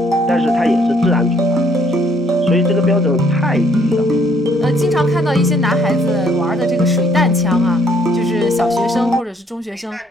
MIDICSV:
0, 0, Header, 1, 2, 480
1, 0, Start_track
1, 0, Key_signature, -2, "major"
1, 0, Tempo, 360577
1, 1362, Time_signature, 12, 3, 24, 8
1, 12268, End_track
2, 0, Start_track
2, 0, Title_t, "Kalimba"
2, 0, Program_c, 0, 108
2, 0, Note_on_c, 0, 70, 77
2, 0, Note_on_c, 0, 77, 64
2, 149, Note_off_c, 0, 77, 0
2, 150, Note_off_c, 0, 70, 0
2, 155, Note_on_c, 0, 79, 68
2, 385, Note_on_c, 0, 58, 77
2, 634, Note_on_c, 0, 77, 72
2, 857, Note_off_c, 0, 58, 0
2, 873, Note_on_c, 0, 58, 82
2, 879, Note_off_c, 0, 79, 0
2, 1358, Note_off_c, 0, 58, 0
2, 1359, Note_off_c, 0, 77, 0
2, 1368, Note_on_c, 0, 53, 88
2, 1845, Note_on_c, 0, 74, 71
2, 1846, Note_off_c, 0, 53, 0
2, 2084, Note_on_c, 0, 60, 78
2, 2326, Note_on_c, 0, 72, 66
2, 2565, Note_off_c, 0, 60, 0
2, 2566, Note_off_c, 0, 74, 0
2, 2572, Note_on_c, 0, 65, 77
2, 3047, Note_off_c, 0, 72, 0
2, 3047, Note_on_c, 0, 74, 68
2, 3050, Note_off_c, 0, 65, 0
2, 3292, Note_on_c, 0, 53, 79
2, 3531, Note_on_c, 0, 72, 69
2, 3759, Note_off_c, 0, 53, 0
2, 3768, Note_off_c, 0, 74, 0
2, 3775, Note_on_c, 0, 53, 79
2, 4245, Note_on_c, 0, 50, 87
2, 4251, Note_off_c, 0, 72, 0
2, 4252, Note_off_c, 0, 53, 0
2, 4727, Note_off_c, 0, 50, 0
2, 4728, Note_on_c, 0, 58, 68
2, 4976, Note_on_c, 0, 57, 75
2, 5214, Note_on_c, 0, 69, 67
2, 5450, Note_off_c, 0, 58, 0
2, 5453, Note_off_c, 0, 57, 0
2, 5456, Note_on_c, 0, 62, 79
2, 5933, Note_off_c, 0, 69, 0
2, 5934, Note_off_c, 0, 62, 0
2, 5934, Note_on_c, 0, 70, 66
2, 6168, Note_on_c, 0, 50, 78
2, 6407, Note_on_c, 0, 69, 69
2, 6640, Note_off_c, 0, 50, 0
2, 6653, Note_off_c, 0, 70, 0
2, 6656, Note_on_c, 0, 50, 81
2, 7129, Note_off_c, 0, 69, 0
2, 7129, Note_on_c, 0, 53, 86
2, 7134, Note_off_c, 0, 50, 0
2, 7607, Note_on_c, 0, 74, 70
2, 7610, Note_off_c, 0, 53, 0
2, 7850, Note_on_c, 0, 60, 81
2, 8089, Note_on_c, 0, 72, 66
2, 8329, Note_off_c, 0, 74, 0
2, 8330, Note_off_c, 0, 60, 0
2, 8338, Note_on_c, 0, 65, 76
2, 8807, Note_on_c, 0, 74, 62
2, 8809, Note_off_c, 0, 72, 0
2, 8814, Note_off_c, 0, 65, 0
2, 9043, Note_on_c, 0, 53, 77
2, 9285, Note_on_c, 0, 72, 66
2, 9514, Note_off_c, 0, 53, 0
2, 9528, Note_off_c, 0, 74, 0
2, 9530, Note_on_c, 0, 53, 81
2, 10002, Note_on_c, 0, 58, 89
2, 10006, Note_off_c, 0, 72, 0
2, 10008, Note_off_c, 0, 53, 0
2, 10477, Note_on_c, 0, 81, 69
2, 10484, Note_off_c, 0, 58, 0
2, 10724, Note_on_c, 0, 65, 82
2, 11200, Note_off_c, 0, 81, 0
2, 11201, Note_on_c, 0, 70, 76
2, 11203, Note_off_c, 0, 65, 0
2, 11439, Note_on_c, 0, 77, 68
2, 11672, Note_on_c, 0, 82, 67
2, 11681, Note_off_c, 0, 70, 0
2, 11915, Note_on_c, 0, 58, 74
2, 12146, Note_on_c, 0, 79, 72
2, 12159, Note_off_c, 0, 77, 0
2, 12268, Note_off_c, 0, 58, 0
2, 12268, Note_off_c, 0, 79, 0
2, 12268, Note_off_c, 0, 82, 0
2, 12268, End_track
0, 0, End_of_file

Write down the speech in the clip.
但是它也是治安处罚的对象。所以这个标准太低了。呃，经常看到一些男孩子玩的这个水弹枪啊，就是小学生或者是中学生，